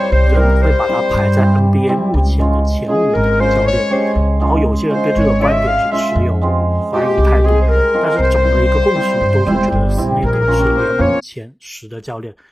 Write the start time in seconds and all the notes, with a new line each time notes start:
Already playing: G3 C5 C#5
0.12 C2 C5
0.36 G3 C4 E4 A#4
0.62 C5
0.88 G3 C4 E4
1.14 G2
1.37 G3 C4 E4
1.88 G3 C4 E4
2.14 C#2
2.39 G#3 C#4 F4
2.88 G#3 C#4 F4 G#4
3.13 G#1 A#4
3.39 G#3 C#4 F4 C5
3.65 C#5
3.90 G#3 C#4 G4 C5
4.15 C#2
4.40 G#3 C#4 F4
4.90 G#3 C#4 F4 C5
4.95 C5
5.16 G#1 C#5
5.40 G#3 C#4 F4 E5
5.64 F5
5.91 G#3 C#4 F4 E5
6.15 F2
6.41 G#3 C4 F4
6.93 G#3 C4 F4 G4
7.18 C2
7.43 G#3 C4 G#4
7.61 C5
7.69 A#4
7.94 G#3 C4 F4
8.05 A#4
8.17 C2 C5
8.21 C5
8.44 G3 C4 E4
8.95 G3 C4 E4
9.21 G2
9.46 E1 G3 C4 E4
9.72 G1
9.97 A#1 G3 C4 E4
10.22 A#1 A#4
10.32 G#4
10.39 A#4
10.47 C#4 F4
10.59 A#3 C#4 G4
10.76 C5
10.98 F2 A#3 C#4 F4 C#5